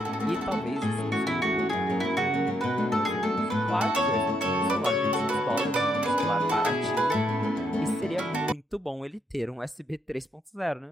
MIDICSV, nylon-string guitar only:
0, 0, Header, 1, 2, 480
1, 0, Start_track
1, 0, Key_signature, 3, "major"
1, 0, Tempo, 300752
1, 1325, Time_signature, 6, 3, 24, 8
1, 13603, End_track
2, 0, Start_track
2, 0, Title_t, "Nylon-string guitar"
2, 0, Program_c, 0, 24
2, 0, Note_on_c, 0, 45, 66
2, 91, Note_on_c, 0, 57, 44
2, 103, Note_on_c, 0, 61, 47
2, 104, Note_on_c, 0, 59, 37
2, 322, Note_off_c, 0, 57, 0
2, 329, Note_off_c, 0, 61, 0
2, 332, Note_off_c, 0, 45, 0
2, 332, Note_off_c, 0, 59, 0
2, 341, Note_on_c, 0, 57, 43
2, 347, Note_on_c, 0, 61, 47
2, 352, Note_on_c, 0, 59, 40
2, 580, Note_on_c, 0, 40, 61
2, 743, Note_off_c, 0, 57, 0
2, 747, Note_off_c, 0, 61, 0
2, 749, Note_off_c, 0, 59, 0
2, 828, Note_on_c, 0, 57, 50
2, 837, Note_on_c, 0, 59, 41
2, 846, Note_on_c, 0, 61, 52
2, 1043, Note_off_c, 0, 57, 0
2, 1043, Note_off_c, 0, 59, 0
2, 1055, Note_off_c, 0, 61, 0
2, 1061, Note_on_c, 0, 57, 38
2, 1066, Note_on_c, 0, 59, 42
2, 1067, Note_off_c, 0, 40, 0
2, 1074, Note_on_c, 0, 61, 47
2, 1262, Note_off_c, 0, 57, 0
2, 1262, Note_off_c, 0, 59, 0
2, 1269, Note_off_c, 0, 61, 0
2, 1317, Note_on_c, 0, 45, 78
2, 1550, Note_on_c, 0, 52, 48
2, 1567, Note_on_c, 0, 57, 44
2, 1574, Note_on_c, 0, 61, 49
2, 1767, Note_off_c, 0, 52, 0
2, 1769, Note_off_c, 0, 57, 0
2, 1784, Note_on_c, 0, 52, 51
2, 1786, Note_off_c, 0, 61, 0
2, 1792, Note_on_c, 0, 57, 46
2, 1801, Note_off_c, 0, 45, 0
2, 1805, Note_on_c, 0, 61, 51
2, 2026, Note_on_c, 0, 40, 75
2, 2190, Note_off_c, 0, 52, 0
2, 2191, Note_off_c, 0, 57, 0
2, 2202, Note_off_c, 0, 61, 0
2, 2279, Note_on_c, 0, 52, 51
2, 2287, Note_on_c, 0, 57, 58
2, 2295, Note_on_c, 0, 61, 64
2, 2511, Note_off_c, 0, 40, 0
2, 2513, Note_off_c, 0, 57, 0
2, 2516, Note_off_c, 0, 52, 0
2, 2521, Note_off_c, 0, 61, 0
2, 2532, Note_on_c, 0, 52, 45
2, 2537, Note_on_c, 0, 57, 49
2, 2541, Note_on_c, 0, 61, 57
2, 2720, Note_off_c, 0, 57, 0
2, 2722, Note_off_c, 0, 52, 0
2, 2726, Note_off_c, 0, 61, 0
2, 2763, Note_on_c, 0, 42, 79
2, 3025, Note_on_c, 0, 54, 54
2, 3035, Note_on_c, 0, 58, 49
2, 3040, Note_on_c, 0, 61, 50
2, 3227, Note_off_c, 0, 54, 0
2, 3236, Note_off_c, 0, 42, 0
2, 3241, Note_off_c, 0, 58, 0
2, 3246, Note_on_c, 0, 54, 51
2, 3251, Note_off_c, 0, 61, 0
2, 3261, Note_on_c, 0, 58, 51
2, 3270, Note_on_c, 0, 61, 61
2, 3469, Note_on_c, 0, 49, 70
2, 3634, Note_off_c, 0, 54, 0
2, 3642, Note_off_c, 0, 58, 0
2, 3648, Note_off_c, 0, 61, 0
2, 3729, Note_on_c, 0, 54, 55
2, 3737, Note_on_c, 0, 58, 54
2, 3746, Note_on_c, 0, 61, 65
2, 3921, Note_off_c, 0, 54, 0
2, 3927, Note_off_c, 0, 61, 0
2, 3932, Note_off_c, 0, 58, 0
2, 3938, Note_on_c, 0, 54, 48
2, 3943, Note_off_c, 0, 49, 0
2, 3951, Note_on_c, 0, 58, 45
2, 3951, Note_on_c, 0, 61, 66
2, 4135, Note_off_c, 0, 54, 0
2, 4138, Note_off_c, 0, 61, 0
2, 4141, Note_off_c, 0, 58, 0
2, 4208, Note_on_c, 0, 47, 84
2, 4431, Note_on_c, 0, 57, 47
2, 4438, Note_on_c, 0, 59, 42
2, 4439, Note_on_c, 0, 62, 58
2, 4641, Note_off_c, 0, 57, 0
2, 4658, Note_off_c, 0, 59, 0
2, 4660, Note_on_c, 0, 57, 59
2, 4661, Note_off_c, 0, 62, 0
2, 4672, Note_off_c, 0, 47, 0
2, 4679, Note_on_c, 0, 62, 65
2, 4682, Note_on_c, 0, 59, 48
2, 4890, Note_on_c, 0, 42, 65
2, 5055, Note_off_c, 0, 57, 0
2, 5065, Note_off_c, 0, 59, 0
2, 5066, Note_off_c, 0, 62, 0
2, 5158, Note_on_c, 0, 57, 59
2, 5165, Note_on_c, 0, 59, 55
2, 5171, Note_on_c, 0, 62, 60
2, 5360, Note_off_c, 0, 59, 0
2, 5366, Note_off_c, 0, 57, 0
2, 5369, Note_off_c, 0, 42, 0
2, 5375, Note_off_c, 0, 62, 0
2, 5384, Note_on_c, 0, 57, 51
2, 5384, Note_on_c, 0, 59, 49
2, 5394, Note_on_c, 0, 62, 56
2, 5570, Note_off_c, 0, 59, 0
2, 5574, Note_off_c, 0, 57, 0
2, 5579, Note_off_c, 0, 62, 0
2, 5614, Note_on_c, 0, 45, 77
2, 5871, Note_on_c, 0, 61, 41
2, 5873, Note_on_c, 0, 57, 50
2, 5881, Note_on_c, 0, 64, 61
2, 6076, Note_off_c, 0, 57, 0
2, 6077, Note_off_c, 0, 61, 0
2, 6089, Note_off_c, 0, 64, 0
2, 6092, Note_off_c, 0, 45, 0
2, 6093, Note_on_c, 0, 57, 49
2, 6098, Note_on_c, 0, 61, 44
2, 6108, Note_on_c, 0, 64, 62
2, 6334, Note_on_c, 0, 40, 64
2, 6495, Note_off_c, 0, 57, 0
2, 6495, Note_off_c, 0, 61, 0
2, 6503, Note_off_c, 0, 64, 0
2, 6587, Note_on_c, 0, 57, 53
2, 6602, Note_on_c, 0, 64, 53
2, 6603, Note_on_c, 0, 61, 52
2, 6817, Note_off_c, 0, 57, 0
2, 6818, Note_off_c, 0, 40, 0
2, 6826, Note_off_c, 0, 61, 0
2, 6836, Note_off_c, 0, 64, 0
2, 6837, Note_on_c, 0, 57, 41
2, 6845, Note_on_c, 0, 61, 43
2, 6855, Note_on_c, 0, 64, 56
2, 7026, Note_off_c, 0, 57, 0
2, 7031, Note_off_c, 0, 61, 0
2, 7037, Note_off_c, 0, 64, 0
2, 7083, Note_on_c, 0, 42, 77
2, 7356, Note_on_c, 0, 57, 44
2, 7363, Note_on_c, 0, 61, 44
2, 7368, Note_on_c, 0, 66, 49
2, 7557, Note_off_c, 0, 42, 0
2, 7564, Note_off_c, 0, 57, 0
2, 7578, Note_off_c, 0, 61, 0
2, 7583, Note_off_c, 0, 66, 0
2, 7583, Note_on_c, 0, 57, 41
2, 7597, Note_on_c, 0, 61, 41
2, 7605, Note_on_c, 0, 66, 51
2, 7832, Note_on_c, 0, 49, 59
2, 7968, Note_off_c, 0, 57, 0
2, 7976, Note_off_c, 0, 61, 0
2, 7979, Note_off_c, 0, 66, 0
2, 8046, Note_on_c, 0, 57, 57
2, 8046, Note_on_c, 0, 61, 48
2, 8063, Note_on_c, 0, 66, 59
2, 8272, Note_off_c, 0, 57, 0
2, 8289, Note_off_c, 0, 61, 0
2, 8290, Note_off_c, 0, 49, 0
2, 8291, Note_on_c, 0, 57, 55
2, 8292, Note_off_c, 0, 66, 0
2, 8306, Note_on_c, 0, 61, 44
2, 8317, Note_on_c, 0, 66, 53
2, 8477, Note_off_c, 0, 57, 0
2, 8487, Note_off_c, 0, 61, 0
2, 8489, Note_off_c, 0, 66, 0
2, 8521, Note_on_c, 0, 50, 79
2, 8780, Note_on_c, 0, 59, 53
2, 8780, Note_on_c, 0, 61, 44
2, 8790, Note_on_c, 0, 62, 49
2, 8990, Note_off_c, 0, 59, 0
2, 8994, Note_off_c, 0, 50, 0
2, 8994, Note_off_c, 0, 61, 0
2, 8996, Note_off_c, 0, 62, 0
2, 9011, Note_on_c, 0, 61, 49
2, 9017, Note_on_c, 0, 59, 46
2, 9018, Note_on_c, 0, 62, 61
2, 9236, Note_on_c, 0, 50, 70
2, 9396, Note_off_c, 0, 59, 0
2, 9399, Note_off_c, 0, 61, 0
2, 9400, Note_off_c, 0, 62, 0
2, 9484, Note_on_c, 0, 59, 55
2, 9493, Note_on_c, 0, 61, 57
2, 9494, Note_on_c, 0, 62, 61
2, 9686, Note_off_c, 0, 61, 0
2, 9688, Note_off_c, 0, 59, 0
2, 9704, Note_off_c, 0, 62, 0
2, 9704, Note_on_c, 0, 61, 39
2, 9706, Note_off_c, 0, 50, 0
2, 9710, Note_on_c, 0, 59, 54
2, 9723, Note_on_c, 0, 62, 56
2, 9896, Note_off_c, 0, 61, 0
2, 9897, Note_off_c, 0, 59, 0
2, 9906, Note_off_c, 0, 62, 0
2, 9937, Note_on_c, 0, 52, 89
2, 10212, Note_on_c, 0, 62, 53
2, 10220, Note_on_c, 0, 64, 45
2, 10231, Note_on_c, 0, 68, 59
2, 10410, Note_off_c, 0, 52, 0
2, 10410, Note_off_c, 0, 62, 0
2, 10412, Note_off_c, 0, 64, 0
2, 10418, Note_off_c, 0, 68, 0
2, 10427, Note_on_c, 0, 62, 52
2, 10436, Note_on_c, 0, 64, 43
2, 10438, Note_on_c, 0, 68, 53
2, 10681, Note_on_c, 0, 47, 60
2, 10815, Note_off_c, 0, 62, 0
2, 10816, Note_off_c, 0, 64, 0
2, 10820, Note_off_c, 0, 68, 0
2, 10908, Note_on_c, 0, 62, 63
2, 10917, Note_on_c, 0, 64, 56
2, 10935, Note_on_c, 0, 68, 62
2, 11113, Note_off_c, 0, 62, 0
2, 11127, Note_off_c, 0, 68, 0
2, 11132, Note_off_c, 0, 64, 0
2, 11132, Note_on_c, 0, 62, 49
2, 11139, Note_off_c, 0, 47, 0
2, 11145, Note_on_c, 0, 68, 64
2, 11153, Note_on_c, 0, 64, 44
2, 11320, Note_off_c, 0, 62, 0
2, 11329, Note_off_c, 0, 68, 0
2, 11331, Note_off_c, 0, 64, 0
2, 11391, Note_on_c, 0, 45, 82
2, 11627, Note_on_c, 0, 57, 49
2, 11637, Note_on_c, 0, 59, 46
2, 11640, Note_on_c, 0, 61, 47
2, 11847, Note_off_c, 0, 57, 0
2, 11848, Note_off_c, 0, 59, 0
2, 11852, Note_off_c, 0, 45, 0
2, 11862, Note_off_c, 0, 61, 0
2, 11866, Note_on_c, 0, 57, 45
2, 11870, Note_on_c, 0, 59, 45
2, 11881, Note_on_c, 0, 61, 51
2, 12081, Note_on_c, 0, 40, 69
2, 12254, Note_off_c, 0, 57, 0
2, 12254, Note_off_c, 0, 59, 0
2, 12263, Note_off_c, 0, 61, 0
2, 12335, Note_on_c, 0, 57, 57
2, 12344, Note_on_c, 0, 59, 51
2, 12355, Note_on_c, 0, 61, 64
2, 12546, Note_off_c, 0, 57, 0
2, 12556, Note_off_c, 0, 61, 0
2, 12560, Note_off_c, 0, 59, 0
2, 12561, Note_off_c, 0, 40, 0
2, 12565, Note_on_c, 0, 57, 47
2, 12574, Note_on_c, 0, 61, 46
2, 12584, Note_on_c, 0, 59, 43
2, 12759, Note_off_c, 0, 57, 0
2, 12764, Note_off_c, 0, 61, 0
2, 12767, Note_off_c, 0, 59, 0
2, 12804, Note_on_c, 0, 50, 79
2, 13059, Note_on_c, 0, 59, 39
2, 13067, Note_on_c, 0, 62, 46
2, 13077, Note_on_c, 0, 66, 42
2, 13274, Note_off_c, 0, 59, 0
2, 13283, Note_off_c, 0, 62, 0
2, 13285, Note_off_c, 0, 50, 0
2, 13293, Note_on_c, 0, 59, 45
2, 13295, Note_off_c, 0, 66, 0
2, 13302, Note_on_c, 0, 62, 37
2, 13314, Note_on_c, 0, 66, 52
2, 13542, Note_on_c, 0, 45, 68
2, 13603, Note_off_c, 0, 45, 0
2, 13603, Note_off_c, 0, 59, 0
2, 13603, Note_off_c, 0, 62, 0
2, 13603, Note_off_c, 0, 66, 0
2, 13603, End_track
0, 0, End_of_file